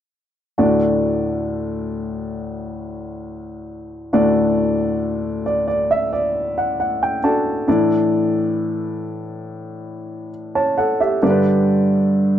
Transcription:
0.58 4.10 D2 soft
0.58 4.10 A2 soft
0.58 4.10 D4 soft
0.58 4.09 F#4 soft
0.58 4.10 A4 soft
0.58 4.10 D5 soft
4.13 7.63 D2 soft
4.13 7.63 A2 soft
4.13 7.19 D4 soft
4.13 7.19 F#4 soft
4.13 7.19 A4 soft
4.13 5.45 D5 soft
5.46 5.66 D5 soft
5.68 5.88 D5 soft
5.91 6.11 E5 soft
6.13 6.54 D5 soft
6.58 6.78 F#5 soft
6.80 7.00 F#5 soft
7.03 7.22 G5 soft
7.23 7.66 D4 soft
7.23 7.68 F#4 soft
7.23 7.67 A4 soft
7.23 7.67 D5 soft
7.23 7.65 A5 soft
7.68 11.18 A2 soft
7.68 11.18 E3 soft
7.68 11.18 D4 soft
7.68 11.18 E4 soft
7.68 10.30 A4 soft
7.68 10.30 D5 soft
10.55 10.76 C#5 soft
10.55 10.76 A5 soft
10.78 10.99 A4 soft
10.78 10.98 F#5 soft
11.00 11.21 G4 soft
11.00 11.42 E5 soft
11.22 12.39 G2 soft
11.22 12.39 D3 soft
11.22 12.39 D4 soft
11.22 12.39 G4 soft
11.22 11.29 A#4 soft
11.22 12.39 D5 medium
11.30 12.39 B4 soft

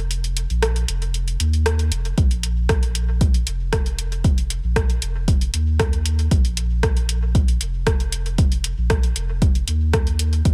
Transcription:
0.00 0.46 F1 medium
0.11 closed hi-hat medium
0.24 closed hi-hat soft
0.37 closed hi-hat medium
0.50 0.85 A#1 loud
0.50 closed hi-hat soft
0.62 cross-stick medium
0.62 closed hi-hat medium
0.76 closed hi-hat soft
0.88 1.36 F1 loud
0.88 closed hi-hat medium
1.02 closed hi-hat soft
1.14 closed hi-hat medium
1.28 closed hi-hat soft
1.40 1.91 D#2 medium
1.40 closed hi-hat medium
1.53 closed hi-hat soft
1.66 cross-stick medium
1.66 closed hi-hat medium
1.79 closed hi-hat soft
1.92 2.13 F1 medium
1.92 closed hi-hat medium
2.05 closed hi-hat soft
2.18 3.43 A#1 loud
2.18 kick loud
2.18 closed hi-hat medium
2.31 closed hi-hat soft
2.43 closed hi-hat medium
2.69 kick loud
2.69 cross-stick medium
2.69 closed hi-hat medium
2.83 closed hi-hat soft
2.95 closed hi-hat medium
3.21 kick loud
3.21 closed hi-hat medium
3.34 closed hi-hat soft
3.47 4.60 F1 medium
3.47 closed hi-hat medium
3.73 kick loud
3.73 cross-stick medium
3.73 closed hi-hat medium
3.86 closed hi-hat soft
3.99 closed hi-hat medium
4.12 closed hi-hat soft
4.24 kick loud
4.24 closed hi-hat medium
4.38 closed hi-hat soft
4.50 closed hi-hat medium
4.64 4.98 A#1 loud
4.76 kick loud
4.76 cross-stick medium
4.76 closed hi-hat medium
4.90 closed hi-hat soft
5.02 5.50 F1 loud
5.02 closed hi-hat medium
5.28 kick loud
5.28 closed hi-hat medium
5.41 closed hi-hat soft
5.54 6.28 D#2 medium
5.54 closed hi-hat medium
5.80 kick loud
5.80 cross-stick medium
5.80 closed hi-hat medium
5.93 closed hi-hat soft
6.06 closed hi-hat medium
6.19 closed hi-hat soft
6.31 7.57 A#1 loud
6.31 kick loud
6.31 closed hi-hat medium
6.45 closed hi-hat soft
6.57 closed hi-hat medium
6.83 kick loud
6.83 cross-stick medium
6.83 closed hi-hat medium
6.97 closed hi-hat soft
7.09 closed hi-hat medium
7.35 kick loud
7.35 closed hi-hat medium
7.48 closed hi-hat soft
7.61 8.74 F1 medium
7.61 closed hi-hat medium
7.87 kick loud
7.87 cross-stick medium
7.87 closed hi-hat medium
8.00 closed hi-hat soft
8.12 closed hi-hat medium
8.26 closed hi-hat soft
8.38 kick loud
8.38 closed hi-hat medium
8.52 closed hi-hat soft
8.64 closed hi-hat medium
8.78 9.12 A#1 loud
8.90 kick loud
8.90 cross-stick medium
8.90 closed hi-hat medium
9.03 closed hi-hat soft
9.16 9.64 F1 loud
9.16 closed hi-hat medium
9.42 kick loud
9.42 closed hi-hat medium
9.55 closed hi-hat soft
9.68 10.42 D#2 medium
9.68 closed hi-hat medium
9.93 kick loud
9.93 cross-stick medium
9.93 closed hi-hat medium
10.07 closed hi-hat soft
10.19 closed hi-hat medium
10.33 closed hi-hat soft
10.45 10.54 A#1 loud
10.45 kick loud
10.45 closed hi-hat medium

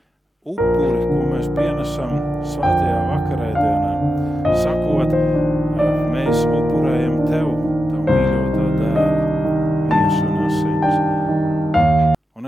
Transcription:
0.58 2.59 A#1 soft
0.58 1.58 A#4 soft
1.09 1.89 D3 soft
1.57 2.43 D4 soft
1.57 2.63 D5 soft
2.10 2.93 D3 soft
2.63 3.39 F2 soft
2.63 3.57 G5 medium
3.11 3.84 D3 soft
3.55 4.29 D4 soft
3.55 4.46 F5 soft
4.01 4.46 D3 soft
4.45 6.24 A#1 soft
4.45 5.13 D#5 medium
4.90 5.63 D#3 soft
5.13 5.82 C5 soft
5.34 6.09 D4 soft
5.79 6.55 D#3 soft
5.79 6.27 D5 soft
6.26 7.01 A#2 soft
6.26 7.63 A#4 soft
6.73 7.45 D#3 soft
7.19 7.90 D4 soft
7.64 8.08 D#3 soft
8.07 9.89 C2 soft
8.07 8.97 C5 medium
8.53 9.25 D#3 soft
8.96 9.74 D4 soft
8.96 9.92 D#5 medium
9.44 10.20 D#3 soft
9.91 10.65 G2 soft
9.91 10.83 A5 medium
10.39 11.11 D#3 soft
10.82 11.57 D4 soft
10.82 11.75 G5 medium
11.29 11.75 D#3 soft
11.74 12.15 D#2 soft
11.74 12.15 F5 medium

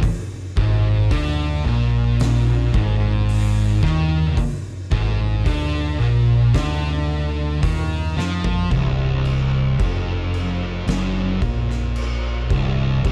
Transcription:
0.03 kick loud
0.03 open hi-hat medium
0.57 1.07 G#1 loud
0.57 1.10 G#2 loud
0.57 kick loud
1.11 1.62 D2 medium
1.11 1.64 D3 loud
1.11 kick loud
1.11 open hi-hat medium
1.65 2.70 A#1 medium
1.65 2.73 A#2 loud
2.20 snare loud
2.20 open hi-hat medium
2.74 3.79 G#1 loud
2.74 3.81 G#2 loud
2.74 kick loud
3.29 open hi-hat medium
3.83 4.33 D#2 loud
3.83 4.36 D#3 loud
3.83 kick loud
3.83 snare soft
4.37 kick loud
4.37 open hi-hat medium
4.91 5.42 G#1 loud
4.91 5.44 G#2 loud
4.91 kick loud
5.46 5.96 D2 medium
5.46 5.98 D3 loud
5.46 kick loud
5.46 open hi-hat medium
5.99 6.50 A#1 medium
5.99 6.53 A#2 loud
6.54 7.59 D2 medium
6.54 7.61 D3 loud
6.54 kick loud
6.54 snare loud
6.54 open hi-hat medium
7.63 8.13 D#2 medium
7.63 8.15 D#3 loud
7.63 kick loud
7.63 open hi-hat medium
8.16 8.67 F2 loud
8.16 8.70 F3 loud
8.16 snare medium
8.44 floor tom medium
8.71 9.76 C1 medium
8.71 9.78 C2 medium
8.71 kick loud
8.71 crash medium
9.25 crash medium
9.79 10.84 F1 medium
9.79 10.87 F2 loud
9.79 kick loud
9.79 crash medium
10.34 crash medium
10.87 11.38 F#1 medium
10.87 11.41 F#2 loud
10.87 snare loud
10.87 crash medium
11.42 12.47 A#1 medium
11.42 12.49 A#2 loud
11.42 kick medium
11.42 crash medium
11.70 snare soft
11.96 crash medium
12.50 13.01 C1 loud
12.50 13.04 C2 loud
12.50 kick loud
12.50 crash medium
13.04 13.11 C1 medium
13.04 13.11 C2 loud
13.04 kick loud
13.04 crash medium

